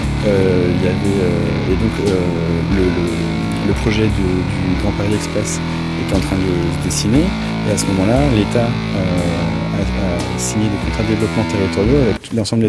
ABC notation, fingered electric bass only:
X:1
M:4/4
L:1/8
Q:"Swing" 1/4=59
K:E
V:1 name="Fingered electric bass" clef=bass
C,,,3 E,,,2 A,,,2 C,,,- | C,,, E,,,3 =D,,,2 A,,,2 | A,,,3 B,,,2 E,,2 A,,, |]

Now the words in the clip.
Euh, il y avait euh, et donc le, projet du, Grand Paris Express était en train de se dessiner, et à ce moment-là, l'État a, signé des contrats de développement territoriaux avec l'ensemble des